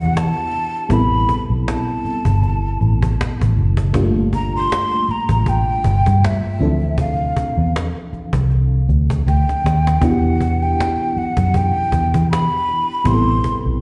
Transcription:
Already playing: B3 D4 E4 F#4 G4 F#5
0.00 E3
0.17 A5, cajon slap
0.52 cajon slap
0.89 A1 G3 B3 C4 E4 A4, cajon bass
0.93 B5
1.29 cajon bass
1.50 B1
1.68 A5, cajon slap
2.05 muted fingered electric bass stroke, cajon slap
2.25 G1, cajon bass
2.43 cajon slap
2.81 A1, cajon slap
3.02 cajon bass
3.21 cajon slap
3.41 A1, cajon bass
3.57 F#1, cajon slap
3.77 cajon bass
3.93 G1 G3 A#3 D4 F4 G4, cajon bass
4.03 A3
4.33 A#5, cajon bass
4.56 C6
4.72 cajon slap
5.09 A#5, muted fingered electric bass stroke, cajon slap
5.29 A1, cajon bass
5.46 G5, cajon bass
5.84 G1, cajon bass
6.06 G2, cajon bass
6.25 E5, cajon slap
6.59 D2 E3 F3 C4 D4 A4, cajon slap
6.98 F5, cajon bass
7.37 cajon bass
7.58 E2
7.76 cajon slap
8.13 muted fingered electric bass stroke, cajon slap
8.33 C2, cajon bass
8.50 cajon slap
8.89 D2, cajon slap
9.10 cajon bass
9.26 D2 G5, cajon slap
9.49 cajon slap
9.64 D#2, cajon slap
9.87 cajon slap
10.01 E2 E3 B3 D4 E4 F#4 F#5, cajon bass
10.11 G4
10.41 cajon bass
10.62 G5
10.80 cajon slap
11.16 F#5, muted fingered electric bass stroke
11.37 F#2, cajon bass
11.54 G5, cajon bass
11.92 E2, cajon bass
12.14 E3, cajon bass
12.31 B5, cajon slap
12.68 cajon slap
13.04 A1 G3 B3 C4 E4 G4 C6, cajon bass
13.14 A4
13.44 cajon bass
13.66 B1

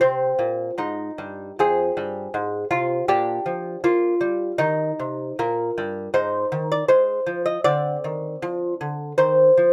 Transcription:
0.01 C3 C4
0.39 A#2
0.78 G#2 D#4
1.18 G2
1.59 F2 C4 G#4
1.97 G2
2.34 G#2
2.71 C3 F4
3.08 A#2 D4 G4
3.46 F3
3.84 A#3 F4
4.21 G3
4.58 D#3 D#4
5.00 C3
5.39 A#2 A#4
5.78 G2
6.14 G#2 D#4 C5
6.52 D#3
6.72 D5
6.88 G#3 C5
7.26 F3
7.46 D#5
7.64 D3 C4 D5
8.04 D#3
8.42 F3
8.81 D3
9.18 D#3 C4 C5
9.58 F3

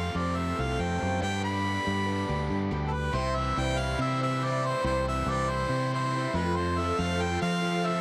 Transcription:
Already playing: F2 C3 F3 A3 C4 F4 G4 A4 C5 F5 A5
0.15 F2 F3 G3 C4 G4 A4 D5
0.36 C4 G4 A4 E5
0.57 C2 G3 C4 G4 A4
0.61 F5
0.78 F2 C4 G4 A4 G5
0.98 F3 G3 C4 G4 A4
1.02 F#2
1.19 G2 D3 G3 B3 D4 G4 B4 D5 G5 B5
1.24 D4 G4
1.44 B5
1.64 D4 G4 B4
1.85 G2 G3 D4 G4 B4
2.06 D4 G4 B4
2.29 D2 G3 D4 G4 B4
2.50 G2 D4 G4 B4
2.71 D2 G3 D4 G4 B4
2.88 A4
2.93 B4
3.12 C2 C3 E3 G3 C4 E4 G4 C5 E5 C6
3.35 E3 C4 E4 C5 E5
3.56 C2 G3 C4 E4 C5 G5
3.77 C4 E4 C5 F5
3.81 G3
3.99 C3 C4 E5
4.20 E3 G3 C4 E4 C5 E5
4.41 G3 C4 E4 C5 D5
4.63 E3 C5
4.82 C2 C3 E3 G3 C4 E4 C5
4.86 C5
5.05 E3 C4 E4 C5 E5
5.26 C2 G3 C4 E4 C5
5.31 D5
5.48 G3 C4 E4 C5
5.69 C3 C4
5.93 E3 G3 C4 E4 C5
6.12 G3 C4 E4 C5
6.33 F2 A3 C4 F4 A4 B4 A5
6.37 F3
6.56 F2 C5
6.78 F3 C4 F4 A4 E5
6.98 F2 A3 C4 F4 A4 F5
7.19 C4 F4 A4 G5
7.42 F3 C4 F5
7.61 F3 C4 F4 A4
7.84 A3 C4 F4 A4 E5

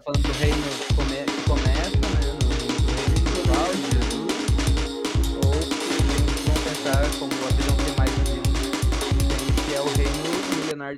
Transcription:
0.14 C#4 F4 G#4 A#4, kick, closed hi-hat, tambourine
0.24 snare
0.33 closed hi-hat, open hi-hat
0.43 kick, snare
0.51 snare, closed hi-hat, tambourine
0.62 snare
0.71 snare, closed hi-hat, tambourine
0.80 snare
0.90 kick, closed hi-hat, tambourine
1.00 snare
1.09 closed hi-hat, tambourine
1.28 snare, closed hi-hat, tambourine
1.38 snare
1.47 kick, closed hi-hat, tambourine
1.56 snare
1.65 kick, closed hi-hat, tambourine
1.75 snare
1.84 closed hi-hat, tambourine
1.94 kick
2.03 snare, closed hi-hat, tambourine
2.13 kick
2.22 closed hi-hat, tambourine
2.41 kick, closed hi-hat, tambourine
2.51 snare
2.60 closed hi-hat, tambourine
2.69 snare
2.78 kick, closed hi-hat, tambourine
2.88 snare
2.97 snare, closed hi-hat, tambourine
3.07 kick, closed hi-hat
3.16 kick, closed hi-hat, tambourine
3.26 snare
3.35 closed hi-hat, open hi-hat
3.45 kick, snare
3.54 snare, closed hi-hat, tambourine
3.64 snare
3.73 snare, closed hi-hat, tambourine
3.83 snare
3.91 kick, closed hi-hat, tambourine
4.02 snare
4.10 closed hi-hat, tambourine
4.29 snare, closed hi-hat, tambourine
4.39 snare
4.48 kick, closed hi-hat, tambourine
4.58 snare
4.67 kick, closed hi-hat, tambourine
4.77 snare
4.86 tambourine
5.05 snare, closed hi-hat, tambourine
5.15 kick
5.24 closed hi-hat, tambourine
5.43 kick, closed hi-hat, tambourine
5.52 snare
5.62 closed hi-hat, tambourine
5.71 snare
5.80 snare, open hi-hat, tambourine
5.90 snare, tambourine
5.99 kick, snare, closed hi-hat, tambourine
6.09 snare, tambourine
6.18 G4 C#5, kick, closed hi-hat, tambourine
6.28 snare
6.37 closed hi-hat, open hi-hat
6.47 kick, snare
6.56 snare, closed hi-hat, tambourine
6.66 snare
6.74 snare, closed hi-hat, tambourine
6.85 snare
6.93 kick, closed hi-hat, tambourine
7.03 snare
7.12 closed hi-hat, tambourine
7.31 snare, closed hi-hat, tambourine
7.41 snare
7.50 kick, closed hi-hat, tambourine
7.60 snare
7.69 kick, closed hi-hat, tambourine
7.79 snare
7.88 closed hi-hat, tambourine
7.98 kick
8.07 snare, closed hi-hat, tambourine
8.17 kick
8.26 closed hi-hat, tambourine
8.45 kick, closed hi-hat, tambourine
8.55 snare
8.63 closed hi-hat, tambourine
8.73 snare
8.82 kick, closed hi-hat, tambourine
8.92 snare
9.01 snare, closed hi-hat, tambourine
9.11 kick, closed hi-hat
9.20 kick, closed hi-hat, tambourine
9.30 snare
9.38 closed hi-hat, open hi-hat
9.49 kick, snare
9.57 snare, closed hi-hat, tambourine
9.68 snare
9.76 closed hi-hat, tambourine
9.86 snare, tambourine
9.95 kick, closed hi-hat, tambourine
10.05 snare
10.14 closed hi-hat, open hi-hat
10.24 snare
10.33 snare, closed hi-hat, tambourine
10.43 snare
10.52 snare, closed hi-hat, tambourine
10.61 snare

